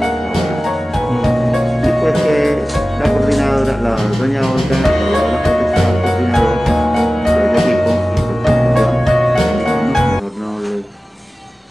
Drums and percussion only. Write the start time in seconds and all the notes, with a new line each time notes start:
0.03 closed hi-hat
0.34 snare, closed hi-hat
0.64 closed hi-hat
0.93 kick, closed hi-hat
1.24 kick, closed hi-hat
1.54 closed hi-hat
1.84 kick, closed hi-hat
2.15 snare, closed hi-hat
2.44 closed hi-hat
2.74 kick, closed hi-hat
3.05 kick, closed hi-hat
3.35 closed hi-hat
3.65 closed hi-hat
3.96 snare
4.11 snare
4.41 snare
4.56 snare
4.71 snare
4.85 kick, crash
5.15 closed hi-hat
5.45 kick, closed hi-hat
5.76 snare, closed hi-hat
6.06 closed hi-hat
6.35 kick, closed hi-hat
6.66 kick, closed hi-hat
6.96 closed hi-hat
7.26 closed hi-hat
7.57 snare, closed hi-hat
7.87 snare, closed hi-hat
8.17 kick, closed hi-hat
8.47 kick, closed hi-hat
8.76 closed hi-hat
9.07 kick, closed hi-hat
9.37 snare, closed hi-hat
9.67 closed hi-hat
9.96 kick, closed hi-hat